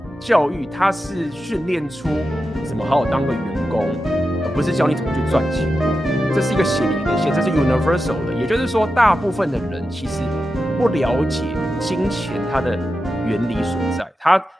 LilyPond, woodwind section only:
\new Staff \with { instrumentName = "Woodwind section" } { \time 2/4 \key bes \major \tempo 4 = 120 << { <f' d''>4 r4 | r8 bes'4 c''8 | bes'8 a'8 bes'8 c''8 | des''8 bes'8 c''8 des''8 |
ees''8. d''16 c''8. bes'16 | a'8 c''4 ees''8 | \key ees \major d''8 c''8 d''8 ees''8 | f''8 ees''8 d''8 c''8 |
bes'2~ | bes'4. r8 | <ees' bes'>2 | <ees' bes'>4 <ees' bes'>4 |
<d' bes'>2 | <d' bes'>4 <d' bes'>4 | } \\ { r4 d'4 | g'8 r8 f'4 | r2 | r2 |
r2 | r2 | r2 | r2 |
r2 | r2 | r2 | r2 |
r2 | r2 | } >> }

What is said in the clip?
教育，它是训练出怎么好好当个员工，而不是教你怎么去赚钱。这是一个血淋淋的线，这是 universal 的。也就是说，大部分的人其实不了解金钱它的原理所在，他